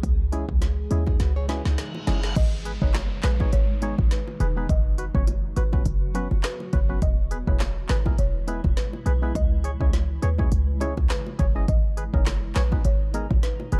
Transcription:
Already playing: E3 G#4
0.03 C#2 C#3 G#3, kick, closed hi-hat
0.32 G#3 C#4 E4 G#4, closed hi-hat, high bongo
0.49 C#2, kick
0.61 snare, closed hi-hat, high bongo
0.91 D#2 G#3 C#4 E4 G#4, closed hi-hat
1.06 D#4 G#4, kick, high bongo
1.20 C#2 F#4 B4, snare, closed hi-hat, reverse cymbal
1.36 G#4 C#5
1.49 G#3 C#4 E4 F#4 G#4 B4, snare, closed hi-hat, high bongo
1.65 C#2 D#4 G#4, snare, high bongo
1.78 snare, closed hi-hat
1.94 high bongo
2.07 F#1 G#3 C#4 E4 G#4, snare, closed hi-hat, low bongo
2.23 snare
2.36 G#1 B2 D#3 G#3 D#4 D#5, kick, closed hi-hat, crash, downlifter
2.65 G#4 B4, closed hi-hat
2.82 F#1 G#3 B3 D#4 G#4 B4 C#5, kick
2.94 snare, clap, closed hi-hat, high bongo
3.23 A#1 G#4 B4, snare, clap, closed hi-hat, low bongo
3.40 G#3 B3 D#4 G#4 C#5, kick, high bongo
3.53 G#1 C#5, closed hi-hat
3.82 G#3 B3 D#4 G#4 C#5, closed hi-hat, high bongo
3.98 G#1, kick, high bongo
4.11 B4, snare, closed hi-hat
4.28 high bongo
4.40 E1 G#4 B4, closed hi-hat, low bongo
4.57 G#3 B3 D#4 G#4 B4
4.69 F#1 C#3 F#3 B3 F#4 D#5, kick, closed hi-hat
4.98 F#4 B4, closed hi-hat
5.15 F#1 F#3 B3 C#4 F#4 C#5, kick
5.27 closed hi-hat, high bongo
5.56 G#1 F#4 B4, closed hi-hat, low bongo
5.73 F#3 B3 C#4 F#4 B4, kick, high bongo
5.86 F#1, closed hi-hat
6.14 F#3 B3 C#4 F#4 B4, closed hi-hat, high bongo
6.31 F#1, high bongo
6.43 B4, snare, clap, closed hi-hat
6.60 high bongo
6.73 F#1 F#4 B4 C#5, kick, closed hi-hat, low bongo
6.89 F#3 B3 C#4 F#4 B4
7.02 E1 B2 E3 G#3 E4 D#5, kick, closed hi-hat
7.31 G#4 B4, closed hi-hat
7.47 E1 G#3 B3 E4 G#4 B4 C#5, kick
7.59 snare, clap, closed hi-hat, high bongo
7.89 G#1 G#4 B4, snare, clap, closed hi-hat, low bongo
8.06 G#3 B3 E4 G#4 A#4, kick, high bongo
8.18 E1 C#5, closed hi-hat
8.47 G#3 B3 E4 G#4 B4, closed hi-hat, high bongo
8.64 E1, kick, high bongo
8.77 B4, snare, closed hi-hat
8.93 high bongo
9.06 B1 G#4 B4, closed hi-hat, low bongo
9.22 G#3 B3 E4 G#4 B4
9.35 C#2 C#3 D#5, kick, closed hi-hat
9.64 G#4 C#5, closed hi-hat
9.80 C#2 G#3 C#4 E4 G#4 C#5, kick
9.93 snare, closed hi-hat, high bongo
10.22 D#2 G#4 B4 C#5, closed hi-hat, low bongo
10.38 G#3 C#4 E4 G#4 C#5, kick, high bongo
10.52 C#2, closed hi-hat
10.80 G#3 C#4 E4 G#4 C#5, closed hi-hat, high bongo
10.97 C#2, kick, high bongo
11.09 B4, snare, clap, closed hi-hat
11.26 high bongo
11.39 F#1 G#4 C#5, kick, closed hi-hat, low bongo
11.55 G#3 C#4 E4 G#4 D#5
11.68 G#1 B2 D#3 D#4 D#5, kick, closed hi-hat
11.97 G#4 B4, closed hi-hat
12.13 F#1 G#3 B3 D#4 G#4 A#4 C#5, kick
12.26 snare, clap, closed hi-hat, high bongo
12.55 A#1 G#4 B4 C#5, snare, clap, closed hi-hat, low bongo
12.72 G#3 B3 D#4 G#4 B4, kick, high bongo
12.85 G#1 C#5, closed hi-hat
13.14 G#3 B3 D#4 G#4 A#4, closed hi-hat, high bongo
13.30 G#1, kick, high bongo
13.43 B4, snare, closed hi-hat
13.60 high bongo
13.72 E1 G#4 B4, closed hi-hat, low bongo

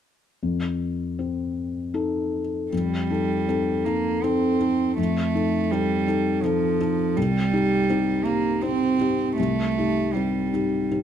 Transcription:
0.43 F2
1.19 C4
1.94 D#4 A4
2.72 F2 G3
3.10 D#4 A4
3.48 C4 D#4 A4
3.85 A#3 D#4 A4
4.23 C4 D#4 A4
4.61 D#4 A4
4.98 F2 A3
5.35 D#4 A4
5.71 G3 C4 D#4 A4
6.07 D#4 A4
6.43 F3 C4 D#4 A4
6.80 D#4 A4
7.16 C2 G3
7.53 D#4 G4
7.90 C4 D#4 G4
8.24 A#3 D#4 G4
8.62 C4 D#4 G4
9.01 D#4 G4
9.37 C2 A3
9.78 D#4 G4
10.13 G3 C4 D#4 G4
10.54 D#4 G4
10.91 C4 D#4 G4

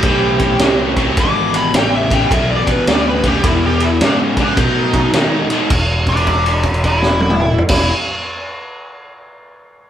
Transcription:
Already playing: C4 C#4 E4 G4
0.03 B1 A2 E3, kick, ride
0.40 kick, ride
0.59 C2 A2 F#3, snare, ride
0.96 A2 F#3, kick, ride
1.17 G#1 E2 B2 G#3 B3 D4 G4 D6, kick, ride
1.54 B5, ride
1.73 A1 E2 C#3 G5, snare, ride
1.95 E5
2.10 E2 C#3, kick, ride
2.14 G5
2.31 B1 E2 B2 E5, kick, ride
2.51 D5
2.67 kick, ride
2.72 B4
2.87 D2 E2 C#3 D5, snare, ride
3.09 B4
3.24 E2 C#3 G4, kick, ride
3.43 E2 B2 B3 D4 E4 G4 G#4, kick, ride
3.66 G4
3.80 E4, ride
4.01 E2 G#2 C#3 D4, snare, ride
4.37 E2 C#3 D4, kick, ride
4.57 B2 F#3 A3 D#4 F#4 D5, kick, ride
4.93 kick, ride
5.13 B2 D#3 G#3, snare, ride
5.50 B2 G#3, muted fingered electric bass stroke, ride
5.70 E1 G#3 D4 F#4 C#5, kick, crash
6.07 D4, kick, crash
6.17 crash
6.27 kick, crash
6.46 crash
6.63 kick, crash
6.74 crash
6.84 E4, kick, crash
7.02 snare
7.20 E4, high tom
7.30 mid tom
7.40 mid tom
7.58 floor tom
7.69 E1 G#3 C#4 D4 E4 F#4, kick, snare, crash

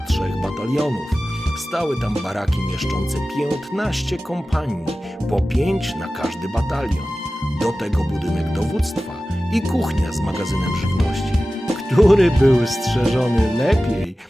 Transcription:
Already playing: D5
0.09 G1 A#3 D4 F4 G4 A5, kick, closed hi-hat, muted conga
0.13 A#4
0.43 C6, closed hi-hat, muted conga
0.78 A#5, snare, closed hi-hat, high conga
1.12 A1 D6, kick, open hi-hat, low conga
1.29 closed hi-hat
1.46 kick, closed hi-hat, muted conga, low conga
1.80 muted fingered electric bass stroke, closed hi-hat, muted conga
1.96 A#1, closed hi-hat
2.14 D6, snare, closed hi-hat, high conga
2.31 snare, high conga
2.47 B1 C6, kick, closed hi-hat, high conga
2.67 snare
2.81 C2 A#3 D4 F4 G4 C5, closed hi-hat, muted conga
3.15 A#5, closed hi-hat, muted conga
3.50 snare, closed hi-hat, high conga
3.85 C2, closed hi-hat
4.19 closed hi-hat, muted conga
4.52 D5 A#5, kick, closed hi-hat, muted conga, low conga
4.69 closed hi-hat
4.86 A#4 G5, snare, closed hi-hat, high conga
5.03 A4 F5, high conga
5.20 A#1 A3 A#3 D4 F4 C5, closed hi-hat, high conga
5.38 kick
5.54 F5, kick, closed hi-hat, muted conga
5.88 A5, closed hi-hat, muted conga
6.23 A#5, snare, closed hi-hat, high conga
6.57 C2, kick, closed hi-hat, low conga
6.74 closed hi-hat
6.91 C6, kick, closed hi-hat, muted conga, low conga
7.25 muted fingered electric bass stroke, closed hi-hat
7.42 D2
7.60 A#5, snare, closed hi-hat, high conga
7.77 high conga
7.93 D2 A#3 D4 F4 A4 C5 A#5, kick, closed hi-hat, high conga
8.12 G5
8.25 D#2 A#3 D#4 F4 G4 D5, closed hi-hat, muted conga
8.61 closed hi-hat, muted conga
8.79 kick
8.96 A5, snare, closed hi-hat, high conga
9.30 F2, closed hi-hat
9.62 F2 A#3 D#4 F4 G4 C5 A#5, closed hi-hat, muted conga
9.81 D#2
9.98 kick, closed hi-hat, low conga
10.15 D2
10.32 C6, snare, high conga
10.49 C2
10.65 F1, mid tom, high conga
10.83 F#1, floor tom
10.97 G1 G3 A#3 D4 F4 G4 G#4 D5 G5 A#5, kick, crash, tambourine, muted conga
11.07 A3
11.17 closed hi-hat, tambourine
11.34 kick, closed hi-hat, tambourine, muted conga
11.51 closed hi-hat, tambourine
11.68 A5, snare, closed hi-hat, tambourine, high conga
11.85 closed hi-hat
12.02 A#1 A5, kick, closed hi-hat, low conga
12.19 closed hi-hat
12.36 G5, kick, closed hi-hat, tambourine, muted conga, low conga
12.54 closed hi-hat
12.70 muted fingered electric bass stroke, closed hi-hat, tambourine
12.87 A1, closed hi-hat
13.04 G5, snare, closed hi-hat, tambourine, high conga
13.21 snare, closed hi-hat, tambourine
13.38 A5, kick, open hi-hat, tambourine, high conga
13.56 snare, closed hi-hat, tambourine
13.71 G1 A#3 D4 F4 G4 A#4 F5, kick, closed hi-hat, tambourine, muted conga
13.89 closed hi-hat, tambourine

